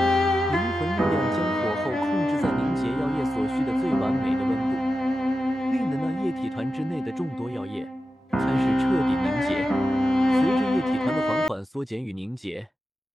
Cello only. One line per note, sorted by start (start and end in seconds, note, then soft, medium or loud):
0.00 0.54 G4 medium
0.53 0.99 F4 soft
0.98 1.92 D#4 medium
1.92 2.43 D4 soft
2.41 7.84 C4 soft
8.34 9.26 C4 medium
9.25 9.71 D4 medium
9.70 11.08 C4 medium
11.07 11.48 D#4 medium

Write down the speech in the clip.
灵魂力量将火候控制在凝结药液所需的最完美的温度，令的那液体团之内的众多药液开始彻底凝结。随着液体团的缓缓缩减与凝结，